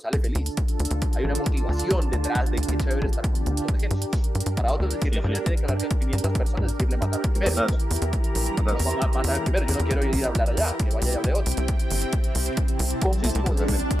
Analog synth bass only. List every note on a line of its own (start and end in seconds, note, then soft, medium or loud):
0.35 0.49 D2 loud
0.80 0.87 D2 medium
0.91 1.05 D2 loud
1.24 1.38 A1 medium
1.68 1.83 D2 medium
2.13 2.27 D2 medium
2.57 2.64 D2 medium
2.68 2.83 D2 loud
3.02 3.16 A1 medium
3.46 3.60 D2 medium
3.91 4.05 G2 medium
4.35 4.42 G2 medium
4.46 4.60 G2 loud
4.79 4.94 D2 medium
5.24 5.38 G2 medium
5.68 5.83 G2 loud
6.13 6.20 G2 medium
6.24 6.38 G2 loud
6.57 6.72 G2 medium
7.02 7.16 G2 medium
7.46 7.60 E2 loud
7.91 7.98 E2 medium
8.02 8.16 E2 loud
8.35 8.49 A#1 medium
8.79 8.94 E2 medium
9.24 9.38 E2 loud
9.68 9.76 E2 medium
9.79 9.94 E2 loud
10.13 10.27 A#1 medium
10.57 10.72 E2 medium
11.02 11.16 C2 loud
11.46 11.53 C2 medium
11.57 11.72 C2 loud
11.91 12.05 G1 loud
12.35 12.49 C2 medium
12.79 12.94 C2 loud
13.24 13.31 C2 medium
13.35 13.49 C2 loud
13.68 13.83 C2 medium